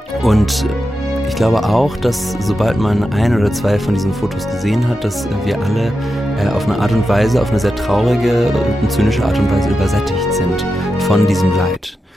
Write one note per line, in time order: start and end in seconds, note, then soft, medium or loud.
0.07 0.89 C#2 medium
0.07 0.88 C#3 medium
0.07 0.18 C#4 loud
0.07 0.48 A#4 medium
0.07 0.13 C#5 medium
0.07 0.19 C#5 loud
0.07 0.48 C#5 medium
0.07 0.48 F#5 medium
0.19 0.50 G#3 medium
0.19 0.27 G#4 medium
0.19 0.51 G#4 medium
0.19 0.28 G#4 medium
0.50 0.71 A#3 medium
0.50 0.71 A#4 medium
0.50 0.92 A#4 medium
0.50 0.71 A#4 medium
0.50 0.75 A#4 medium
0.50 0.91 C#5 medium
0.50 0.92 F#5 medium
0.71 0.92 B3 medium
0.71 0.81 B4 medium
0.71 0.92 B4 medium
0.71 0.95 B4 medium
0.92 1.34 C#2 medium
0.92 1.34 C#3 medium
0.92 1.77 B3 medium
0.92 1.35 C#4 loud
0.92 1.33 C#5 medium
0.92 1.76 C#5 medium
0.92 1.34 C#5 loud
0.92 1.35 C#5 medium
0.92 1.77 F5 medium
0.92 1.77 G#5 medium
1.34 1.77 F1 medium
1.34 1.77 F2 medium
1.34 1.66 A#3 loud
1.34 1.68 A#4 medium
1.34 1.66 A#4 medium
1.34 1.70 A#4 medium
1.66 1.78 G#3 medium
1.66 1.77 G#4 medium
1.66 1.80 G#4 medium
1.66 1.81 G#4 medium
1.77 3.27 F#1 medium
1.77 3.26 F#2 medium
1.77 1.84 F#2 soft
1.77 3.23 F#3 medium
1.77 3.26 F#4 medium
1.77 3.27 F#4 medium
1.77 3.24 A#4 medium
1.77 3.24 C#5 medium
1.77 3.27 F#5 medium
1.77 3.24 A#5 medium
1.86 1.92 F#2 soft
1.93 1.99 F#2 soft
2.00 2.07 F#2 soft
2.08 2.14 F#2 soft
2.16 2.22 F#2 soft
2.23 2.30 F#2 soft
2.31 2.38 F#2 soft
2.39 2.45 F#2 soft
2.47 2.53 F#2 medium
2.54 2.60 F#2 medium
2.61 2.67 F#2 medium
2.68 2.75 F#2 medium
2.76 2.83 F#2 medium
2.84 2.90 F#2 medium
2.91 2.98 F#2 medium
2.99 3.06 F#2 medium
3.07 3.13 F#2 medium
3.14 3.21 F#2 medium
3.22 3.28 F#2 medium
3.30 3.36 F#2 medium
3.37 3.44 F#2 medium
3.46 5.09 F#1 medium
3.46 4.05 F#2 medium
3.46 5.09 F#2 medium
3.46 3.56 C#4 medium
3.46 3.57 C#4 medium
3.46 3.57 C#5 medium
3.46 3.59 C#5 medium
3.46 3.66 A#5 medium
3.56 3.88 G#3 medium
3.56 3.88 G#4 medium
3.56 3.90 G#4 medium
3.67 3.89 F#5 medium
3.88 4.08 A#3 medium
3.88 4.10 A#3 medium
3.88 4.09 A#4 medium
3.88 4.11 A#4 medium
3.88 4.09 A#5 medium
4.08 4.29 B3 medium
4.08 4.19 B3 medium
4.08 4.30 B4 medium
4.08 4.32 B4 medium
4.08 4.30 F#5 medium
4.30 4.71 C#4 medium
4.30 4.72 C#4 loud
4.30 4.69 A#4 medium
4.30 4.72 C#5 medium
4.30 4.73 C#5 medium
4.30 4.49 A#5 medium
4.51 4.72 F#5 medium
4.71 5.13 D#4 medium
4.71 5.13 F#4 medium
4.71 5.14 D#5 medium
4.71 5.12 D#5 medium
4.71 4.92 A#5 medium
4.93 5.14 F#5 medium
5.13 6.76 C#2 medium
5.13 6.76 C#3 medium
5.13 5.24 C#4 loud
5.13 5.26 C#4 medium
5.13 5.55 G#4 medium
5.13 5.25 C#5 medium
5.13 5.23 C#5 medium
5.13 5.33 G#5 medium
5.23 5.55 B3 medium
5.23 5.53 B4 medium
5.23 5.54 B4 medium
5.34 5.55 F5 medium
5.54 5.68 A#3 medium
5.54 5.86 A#3 medium
5.54 5.61 A#4 medium
5.54 5.86 A#4 medium
5.54 7.17 A#4 medium
5.54 5.76 G#5 medium
5.76 5.96 F5 medium
5.85 5.96 B3 medium
5.85 5.91 B3 medium
5.85 5.97 B4 medium
5.85 5.96 B4 medium
5.94 6.36 C#4 loud
5.94 6.37 C#4 medium
5.94 6.38 C#5 medium
5.94 6.16 G#5 medium
6.17 6.38 F5 medium
6.35 6.67 D#4 loud
6.35 6.71 D#4 medium
6.35 6.71 D#5 medium
6.35 6.68 D#5 medium
6.35 6.59 G#5 medium
6.59 6.79 F5 medium
6.69 6.79 F4 loud
6.69 6.79 F4 medium
6.69 6.79 F5 medium
6.77 8.41 B1 medium
6.77 8.41 B2 medium
6.77 6.89 D#4 loud
6.77 6.89 D#4 medium
6.77 6.98 D#5 medium
6.77 6.89 D#5 loud
6.77 6.90 D#5 loud
6.87 7.02 A#3 loud
6.87 7.21 A#3 medium
6.87 7.20 A#4 medium
7.01 7.21 F#5 medium
7.19 7.40 B3 medium
7.19 7.30 B3 medium
7.19 8.42 G#4 medium
7.19 7.28 B4 medium
7.19 7.42 B4 medium
7.19 7.42 D#5 medium
7.40 7.50 C#4 medium
7.40 7.62 C#4 loud
7.40 7.61 C#5 medium
7.40 7.63 C#5 medium
7.40 7.62 F#5 medium
7.61 8.02 D#4 loud
7.61 8.04 D#4 loud
7.61 8.03 D#5 medium
7.61 7.81 D#5 medium
7.61 8.03 D#5 loud
7.82 8.03 F#5 medium
8.02 8.44 F4 loud
8.02 8.23 D#5 medium
8.02 8.44 F5 loud
8.02 8.43 F5 loud
8.23 8.44 F#5 medium
8.44 10.06 C#2 medium
8.44 10.06 C#3 medium
8.44 9.03 C#3 loud
8.44 8.54 D#4 loud
8.44 8.49 D#4 loud
8.44 9.25 F#4 medium
8.44 8.56 D#5 loud
8.44 8.55 D#5 loud
8.44 8.63 A#5 medium
8.54 8.68 C#4 medium
8.54 8.86 C#4 loud
8.54 8.86 C#5 loud
8.54 8.85 C#5 loud
8.65 8.86 F#5 medium
8.85 9.16 A#3 loud
8.85 8.99 A#3 medium
8.85 9.16 A#4 loud
8.85 8.92 A#4 loud
8.85 9.07 A#5 medium
9.06 9.27 F#5 medium
9.16 9.27 B3 medium
9.16 9.26 B4 medium
9.16 9.27 B4 medium
9.26 9.67 C#4 loud
9.26 10.10 G#4 loud
9.26 9.66 C#5 loud
9.26 9.68 C#5 loud
9.26 9.46 G#5 medium
9.47 9.68 F5 medium
9.66 10.09 G#4 loud
9.66 10.08 G#5 loud
9.66 9.89 G#5 medium
9.66 10.09 G#5 loud
9.89 10.10 F5 medium
10.08 11.75 F#1 loud
10.08 11.75 F#2 loud
10.08 10.68 F#2 loud
10.08 10.50 F#4 loud
10.08 10.50 A#4 loud
10.08 10.29 A#4 medium
10.08 10.50 A#4 loud
10.08 10.51 A#5 loud
10.30 10.51 C#5 medium
10.49 10.81 F#4 loud
10.49 10.82 F#4 loud
10.49 10.71 A#4 medium
10.49 10.93 A#4 loud
10.49 10.82 F#5 loud
10.49 10.58 F#5 loud
10.72 10.93 C#5 medium
10.82 10.92 G#4 loud
10.82 10.88 G#4 medium
10.82 10.87 G#5 loud
10.82 10.94 G#5 loud
10.91 11.32 A#4 loud
10.91 11.11 A#4 medium
10.91 11.33 A#4 loud
10.91 11.33 D#5 loud
10.91 11.33 A#5 loud
10.91 11.34 A#5 loud
11.13 11.34 C#5 medium
11.33 11.74 A#4 loud
11.33 11.55 A#4 medium
11.33 11.75 A#4 loud
11.33 11.75 C#5 medium
11.33 11.75 A#5 loud
11.33 11.76 A#5 loud
11.54 11.75 C#5 medium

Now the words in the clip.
Und ich glaube auch, dass sobald man ein oder zwei von diesen Fotos gesehen hat, dass wir alle äh, auf eine Art und Weise, auf eine sehr traurige und zynische Art und Weise übersättigt sind von diesem Leid.